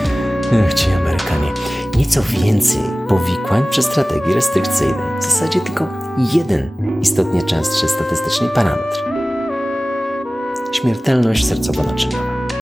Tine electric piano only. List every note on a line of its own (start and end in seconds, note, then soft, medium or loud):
0.00 2.24 A3 medium
0.00 2.26 C#4 medium
0.06 2.27 D4 medium
0.06 2.29 F#4 medium
2.26 4.51 B2 medium
2.26 4.52 A3 medium
2.31 4.53 B3 medium
2.31 4.55 D4 medium
2.36 4.56 F#4 medium
4.53 6.77 G2 medium
4.53 6.79 A3 medium
4.58 6.80 B3 medium
4.58 6.81 D4 medium
4.63 6.83 F#5 medium
6.79 9.03 G#2 medium
6.79 6.89 B3 medium
6.84 9.06 D#4 medium
6.84 9.07 E4 medium
6.88 9.08 C4 medium
6.88 9.09 F#4 medium
9.06 11.31 B3 medium
9.06 11.32 C#4 medium
9.13 9.18 D#4 soft
9.13 11.35 G4 medium
9.19 11.37 E4 medium
11.32 12.60 A3 medium
11.32 12.60 B3 medium
11.39 12.60 D4 medium
11.39 12.60 F#4 medium